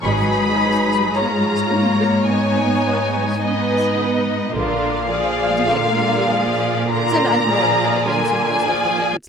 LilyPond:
<<
  \new Staff \with { instrumentName = "Violin section" } { \time 4/4 \key bes \phrygian \tempo 4 = 53 ces'''4 bes''4 aes''4. r8 | f''2 bes''4 aes''4 | }
  \new Staff \with { instrumentName = "Violin section" } { \time 4/4 \key bes \phrygian <aes' ces''>4 des''2 <ces'' ees''>4 | <f' bes'>8 <aes' d''>8 <f' bes'>8 <aes' d''>8 <f' bes'>8 <aes' d''>8 <f' bes'>8 <aes' d''>8 | }
  \new Staff \with { instrumentName = "Viola section" } { \time 4/4 \key bes \phrygian << { ees'4 f'4 ees'4 ees'4 | d'8 f'8 d'8 f'8 d'8 f'8 d'8 f'8 | } \\ { ges4 aes8 bes8 ces'4 ces'4 | d8 f8 d8 f8 d8 f8 d8 f8 | } >> }
  \new Staff \with { instrumentName = "Cello section" } { \clef bass \time 4/4 \key bes \phrygian aes,1 | bes,1 | }
  \new Staff \with { instrumentName = "Double bass section" } { \clef bass \time 4/4 \key bes \phrygian aes,,4 r2. | bes,,4 r2. | }
>>